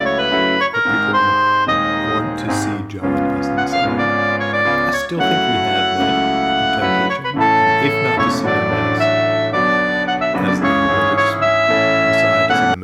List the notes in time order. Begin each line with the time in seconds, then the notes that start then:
Already playing: C#2 C#3 F#3 A3 E4 F#4
0.05 C#5
0.18 B4
0.31 F#2 C#3 F#3 A3 E4 F#4
0.60 C#5
0.74 A#4
0.84 G#1 G#2 C3 D#3 C4 D#4 G#4
0.88 G#3 D#4
1.13 C5
1.66 D#1 D#2 C3 D#3 G#3 C4 D#4 G#4 D#5
2.47 G#1 G#2 C3 D#3 G#3 C4 D#4 G#4
3.01 C#2 C#3 G#3 B3 C#4 F4
3.06 F4
3.57 F#5
3.73 F5
3.82 G#1 G#2 C#3 G#3 B3 C#4 F4
3.98 D5
4.40 C#5
4.53 D5
4.65 C#2 C#3 G#3 B3 C#4 F4
4.93 C#5
5.16 F#2 C#3 F#3 A3 E4 F#4 F#5
5.20 E4
5.98 C#2 C#3 F#3 A3 E4 F#4
6.80 F#2 C#3 F#3 A3 E4 F#4 B4
7.10 C#5
7.24 B4
7.34 A1 A2 C#3 E3 A3 C#4 E4
7.38 E4 A4
8.16 E1 E2 C#3 E3 A3 C#4 E4 C#5
8.43 A1 A2 D3 F#3 A3 D4 F#4 D5
8.69 A1 A2 D3 F#3 A3 D4 F#4
8.73 F#4
9.00 E5
9.52 B1 B2 D3 F#3 B3 D4 F#4 D5
9.56 F#4
10.08 F#5
10.21 E5
10.33 F#1 F#2 D3 F#3 B3 D4 F#4
10.47 D5
10.60 C#2 C#3 E3 G#3 C#4 E4 G#4 C#5
10.87 G#1 G#2 E3 G#3 C#4 E4 G#4
10.91 G#4
11.17 C#5
11.42 E5
11.67 A1 A2 E3 A3 C#4 E4 A4
12.49 E1 E2 E3 A3 C#4 E4 A4 F#5